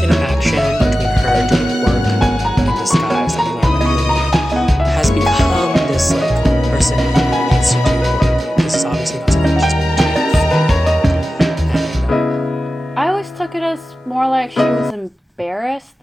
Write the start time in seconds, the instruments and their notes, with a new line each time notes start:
Already playing: fingered electric bass E2, grand piano E3 G3 C#4, string section E5 E6
0.09 clean electric guitar A#3 E4 G4 C#5, grand piano C#5, snare, closed hi-hat, high conga
0.28 fingered electric bass C#2, string section G#4 G#5, muted clean electric guitar stroke, closed hi-hat
0.38 string section A#4 A#5
0.45 fingered electric bass G1, clean electric guitar A#3 E4 G4 C#5, string section B4 B5, open hi-hat, high conga
0.55 string section C#5 C#6, grand piano E5
0.63 string section D#5 D#6, muted clean electric guitar stroke, closed hi-hat
0.72 string section E5 E6
0.80 fingered electric bass G#1, french horn section B2 C#3 G#3 F#4 A#4, clean electric guitar B3 F#4 A#4 C#5, grand piano D#5, string section F#5 F#6, kick, closed hi-hat, muted conga
1.00 closed hi-hat
1.05 grand piano F#5
1.16 muted clean electric guitar stroke, kick, closed hi-hat
1.28 grand piano F#5
1.34 clean electric guitar B3 F#4 A#4 C#5, snare, closed hi-hat
1.51 clean electric guitar B3 F#4 A#4 C#5, snare, closed hi-hat, high conga
1.69 closed hi-hat
1.86 fingered electric bass G#1, grand piano F#3 A#3 B3 C#4, muted clean electric guitar stroke, kick, closed hi-hat, low conga
2.04 fingered electric bass G#2, muted clean electric guitar stroke, snare, closed hi-hat
2.21 fingered electric bass G#1, clean electric guitar B3 F#4 A#4 C#5, grand piano G#5, kick, closed hi-hat, muted conga
2.39 muted clean electric guitar stroke, closed hi-hat
2.45 grand piano A#5
2.57 fingered electric bass G#1, clean electric guitar B3 F#4 A#4 C#5, kick, closed hi-hat, muted conga
2.68 grand piano B5
2.74 muted clean electric guitar stroke, closed hi-hat
2.91 grand piano C#6, muted clean electric guitar stroke, snare, closed hi-hat, high conga
3.10 clean electric guitar B3 F#4 A#4 C#5, closed hi-hat
3.15 grand piano G#5
3.27 muted clean electric guitar stroke, open hi-hat, high conga
3.39 grand piano A#5
3.46 muted clean electric guitar stroke, closed hi-hat
3.63 fingered electric bass C#2, french horn section E3 G#3 D#4, grand piano E3 B3 D#4 B5, string section D#5 D#6, muted clean electric guitar stroke, kick, closed hi-hat, muted conga
3.81 clean electric guitar B3 E4 G#4 D#5, closed hi-hat
3.86 grand piano C#6
3.98 muted clean electric guitar stroke, closed hi-hat
4.09 grand piano A#5
4.15 muted clean electric guitar stroke, snare, closed hi-hat
4.33 grand piano G#5, muted clean electric guitar stroke, snare, closed hi-hat, high conga
4.50 clean electric guitar B3 E4 G#4 D#5, closed hi-hat
4.56 grand piano F#5
4.68 fingered electric bass C#2, muted clean electric guitar stroke, kick, closed hi-hat
4.80 grand piano E5
4.85 muted clean electric guitar stroke, snare, closed hi-hat
5.03 fingered electric bass F#1, french horn section E3 F#3 C#4 E4, grand piano G#3 A#3 E4, string section C#5 C#6, muted clean electric guitar stroke, kick, closed hi-hat, muted conga
5.21 muted clean electric guitar stroke, closed hi-hat
5.26 grand piano G#5
5.39 fingered electric bass E1, clean electric guitar C#4 F#4 A#4 E5, kick, closed hi-hat, muted conga
5.50 grand piano F#5
5.57 muted clean electric guitar stroke, closed hi-hat
5.74 clean electric guitar C#4 F#4 A#4 E5, grand piano D#5, muted fingered electric bass stroke, snare, closed hi-hat, high conga
5.93 fingered electric bass E1, muted clean electric guitar stroke, closed hi-hat
5.97 grand piano C#5
6.09 clean electric guitar C#4 F#4 A#4 E5, string section E4 E5, open hi-hat, high conga
6.19 string section F#4 F#5, grand piano D#5
6.28 fingered electric bass A#1, string section G#4 G#5, muted clean electric guitar stroke, closed hi-hat
6.36 string section A#4 A#5
6.44 fingered electric bass B1, french horn section B2 D#5, grand piano A#3 C#4 D#4, string section B3 B5, clean electric guitar C#4 F#4 A#4 D#5, kick, closed hi-hat, muted conga
6.64 closed hi-hat
6.80 muted clean electric guitar stroke, kick, closed hi-hat
6.98 clean electric guitar C#4 F#4 A#4 D#5, snare, closed hi-hat
7.14 clean electric guitar C#4 F#4 A#4 D#5, grand piano F#5, snare, closed hi-hat, high conga
7.32 grand piano G#5, closed hi-hat
7.50 fingered electric bass B1, grand piano F#5, kick, closed hi-hat, low conga
7.68 fingered electric bass B2, muted clean electric guitar stroke, snare, closed hi-hat
7.84 fingered electric bass B1, clean electric guitar C#4 F#4 A#4 D#5, grand piano D#5, kick, closed hi-hat, muted conga
8.02 grand piano B4, muted clean electric guitar stroke, closed hi-hat
8.20 fingered electric bass B1, clean electric guitar C#4 F#4 A#4 D#5, grand piano D#5, kick, closed hi-hat, muted conga
8.39 muted clean electric guitar stroke, closed hi-hat
8.57 muted clean electric guitar stroke, snare, closed hi-hat, high conga
8.74 clean electric guitar C#4 F#4 A#4 D#5, closed hi-hat
8.92 muted clean electric guitar stroke, open hi-hat, high conga
9.10 muted clean electric guitar stroke, closed hi-hat
9.27 fingered electric bass D#2, french horn section E3 G3, grand piano G3 C#4 E4, string section A#4 A#5, muted clean electric guitar stroke, kick, closed hi-hat, muted conga
9.44 clean electric guitar C#4 E4 G4 D#5, closed hi-hat
9.56 grand piano F#5
9.62 grand piano G5, muted clean electric guitar stroke, closed hi-hat
9.80 muted clean electric guitar stroke, closed hi-hat
9.97 grand piano G5, muted clean electric guitar stroke, snare, closed hi-hat, high conga
10.15 clean electric guitar C#4 E4 G4 D#5, closed hi-hat
10.34 fingered electric bass D#2, grand piano D#5, muted clean electric guitar stroke, kick, closed hi-hat
10.50 fingered electric bass D#3, grand piano B4, muted clean electric guitar stroke, snare, closed hi-hat
10.69 fingered electric bass E2, grand piano C#5, muted clean electric guitar stroke, kick, closed hi-hat
10.86 grand piano D#5, muted clean electric guitar stroke, closed hi-hat
11.04 fingered electric bass E2, clean electric guitar C#4 E4 G4 D#5, kick, closed hi-hat, muted conga, low conga
11.21 muted clean electric guitar stroke, closed hi-hat
11.39 clean electric guitar C#4 E4 G4 D#5, muted fingered electric bass stroke, snare, closed hi-hat, high conga
11.57 fingered electric bass D#2, muted clean electric guitar stroke, closed hi-hat
11.74 clean electric guitar C#4 E4 G4 D#5, open hi-hat, high conga
11.93 fingered electric bass B1, muted clean electric guitar stroke, closed hi-hat
12.09 grand piano C#3 B3 E4 D#5
14.56 grand piano C#3 B3 E4 D#5